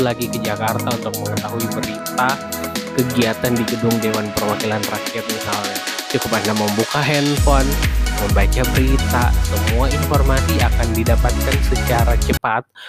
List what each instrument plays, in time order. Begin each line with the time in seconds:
0.00 analog synth pad G#2 D#3 B3 A#4, supersaw synth G#3 B3 D#4 A#4 D#5, soft synth lead D#5, riser
0.10 closed hi-hat
0.22 open hi-hat, shaker
0.33 closed hi-hat, shaker
0.45 soft synth lead D#5, kick, snare, closed hi-hat, shaker
0.56 closed hi-hat
0.68 supersaw synth G#3 B3 D#4 A#4 F#5, open hi-hat, shaker
0.79 cross-stick, closed hi-hat, shaker
0.91 supersaw synth G#3 B3 D#4 A#4 D#5, soft synth lead A#4, kick, snare, closed hi-hat, shaker
1.02 cross-stick, closed hi-hat
1.14 open hi-hat, shaker
1.26 supersaw synth G#3 B3 D#4 A#4 F#5, soft synth lead B4, closed hi-hat, shaker
1.37 soft synth lead D#5, kick, snare, closed hi-hat, shaker
1.49 supersaw synth G#3 B3 D#4 A#4 C#5, closed hi-hat, shaker
1.60 supersaw synth G#3 B3 E4 B4 F#5, open hi-hat, shaker
1.72 closed hi-hat, shaker
1.83 analog synth pad E2 E3 G#4, soft synth lead E5, kick, snare, closed hi-hat, shaker
1.95 closed hi-hat
2.06 open hi-hat, shaker
2.18 closed hi-hat, shaker
2.29 soft synth lead E5, kick, snare, closed hi-hat, shaker
2.41 closed hi-hat
2.52 supersaw synth G#3 B3 E4 B4 E5, open hi-hat, shaker
2.64 cross-stick, closed hi-hat, shaker
2.75 supersaw synth G#3 B3 E4 B4 E5, soft synth lead B4, kick, snare, closed hi-hat, shaker
2.87 cross-stick, closed hi-hat
2.98 supersaw synth G#3 B3 E4 B4 E5, open hi-hat, shaker
3.10 soft synth lead C#5, closed hi-hat, shaker
3.22 supersaw synth G#3 B3 E4 B4 E5, soft synth lead D#5, kick, snare, closed hi-hat, shaker
3.33 supersaw synth G#3 B3 E4 B4 F#5, closed hi-hat, shaker
3.45 open hi-hat, shaker
3.56 supersaw synth G#3 B3 E4 B4 E5, closed hi-hat, shaker
3.68 analog synth pad C#2 C#3 E4, supersaw synth G#3 C#4 E4 C#5 E5, soft synth lead E5, kick, snare, closed hi-hat, shaker
3.79 closed hi-hat
3.91 snare, open hi-hat, shaker
4.02 closed hi-hat, shaker
4.14 soft synth lead E5, kick, snare, closed hi-hat, shaker
4.26 closed hi-hat
4.37 supersaw synth G#3 C#4 E4 C#5 F#5, snare, open hi-hat, shaker
4.49 closed hi-hat, shaker
4.60 supersaw synth G#3 C#4 E4 C#5 E5, soft synth lead B4, kick, snare, closed hi-hat, shaker
4.72 closed hi-hat
4.83 snare, open hi-hat, shaker
4.95 soft synth lead C#5, closed hi-hat, shaker
5.06 soft synth lead C#5, kick, snare, closed hi-hat, shaker
5.18 closed hi-hat, shaker
5.29 supersaw synth G#3 C#4 E4 C#5 F#5, snare, open hi-hat, shaker
5.41 closed hi-hat, shaker
5.52 analog synth pad D#2 D#3 F#4 A#4, supersaw synth G#3 C#4 D#4 C#5 D#5, soft synth lead F#5, kick, snare, closed hi-hat, shaker
5.64 snare, closed hi-hat
5.75 snare, open hi-hat, shaker
5.87 snare, closed hi-hat, shaker
5.99 supersaw synth G#3 C#4 D#4 C#5 D#5, soft synth lead F#5, kick, snare, closed hi-hat, shaker
6.10 snare, closed hi-hat, shaker
6.22 snare, open hi-hat, shaker
6.33 snare, closed hi-hat, shaker
6.45 supersaw synth G#3 C#4 D#4 C#5 D#5, soft synth lead C#5, kick, snare, closed hi-hat, reverse cymbal, shaker
6.56 snare, closed hi-hat, shaker
6.68 supersaw synth G#3 C#4 D#4 C#5 D#5, snare, open hi-hat, shaker
6.79 soft synth lead D#5, snare, closed hi-hat, shaker
6.91 snare
7.02 snare
7.14 snare
7.26 snare
7.37 detuned saw bass G#1, supersaw synth G#3 B3 D#4 A#4 D#5, analog synth pad G#3 B3 D#4 A#4, synth pluck D#5, kick, closed hi-hat, ride, crash, impact, shaker
7.49 closed hi-hat, shaker
7.60 open hi-hat
7.72 closed hi-hat, shaker
7.83 kick, clap, closed hi-hat, ride, shaker
7.95 closed hi-hat, shaker
8.06 detuned saw bass G#1, supersaw synth G#3 B3 D#4 A#4 F#5, synth pluck F#5, open hi-hat
8.18 cross-stick, closed hi-hat, shaker
8.29 detuned saw bass G#1, supersaw synth G#3 B3 D#4 A#4 D#5, synth pluck D#5, kick, closed hi-hat, ride, shaker
8.41 cross-stick, closed hi-hat, shaker
8.52 open hi-hat
8.64 detuned saw bass G#1, supersaw synth G#3 B3 D#4 A#4 F#5, synth pluck F#5, closed hi-hat, shaker
8.76 kick, clap, closed hi-hat, ride, shaker
8.87 detuned saw bass G#1, supersaw synth G#3 B3 D#4 A#4 C#5, synth pluck C#5, closed hi-hat, shaker
8.99 detuned saw bass E2, supersaw synth G#3 B3 E4 B4 F#5, synth pluck F#5, open hi-hat
9.10 closed hi-hat, shaker
9.22 analog synth pad E3 E4 G#4, kick, closed hi-hat, ride, shaker
9.33 closed hi-hat, shaker
9.45 open hi-hat
9.56 closed hi-hat, shaker
9.68 kick, clap, closed hi-hat, ride, shaker
9.80 closed hi-hat, shaker
9.91 detuned saw bass E2, supersaw synth G#3 B3 E4 B4 E5, synth pluck E5, open hi-hat
10.03 cross-stick, closed hi-hat, shaker
10.14 detuned saw bass E2, supersaw synth G#3 B3 E4 B4 E5, synth pluck E5, kick, closed hi-hat, ride, shaker
10.26 cross-stick, closed hi-hat, shaker
10.37 detuned saw bass E2, supersaw synth G#3 B3 E4 B4 E5, synth pluck E5, open hi-hat
10.48 detuned saw bass E2, supersaw synth G#3 B3 E4 B4 C#5, synth pluck C#5, closed hi-hat, shaker
10.60 kick, clap, closed hi-hat, ride, shaker
10.72 detuned saw bass E2, supersaw synth G#3 B3 E4 B4 F#5, synth pluck F#5, closed hi-hat, shaker
10.83 open hi-hat
10.95 closed hi-hat, shaker
11.06 detuned saw bass C#2, analog synth pad C#3 C#4 G#4, supersaw synth G#3 C#4 E4 C#5 E5, synth pluck E5, kick, closed hi-hat, ride, shaker
11.18 closed hi-hat, shaker
11.29 open hi-hat
11.41 closed hi-hat, shaker
11.52 kick, clap, closed hi-hat, ride, shaker
11.64 closed hi-hat, shaker
11.75 detuned saw bass C#2, supersaw synth G#3 C#4 E4 C#5 F#5, synth pluck F#5, open hi-hat
11.87 cross-stick, closed hi-hat, shaker
11.99 detuned saw bass C#2, supersaw synth G#3 C#4 E4 C#5 E5, synth pluck E5, kick, closed hi-hat, ride, shaker
12.10 cross-stick, closed hi-hat, shaker
12.22 open hi-hat
12.33 detuned saw bass C#2, supersaw synth G#3 C#4 E4 C#5 F#5, synth pluck F#5, closed hi-hat, shaker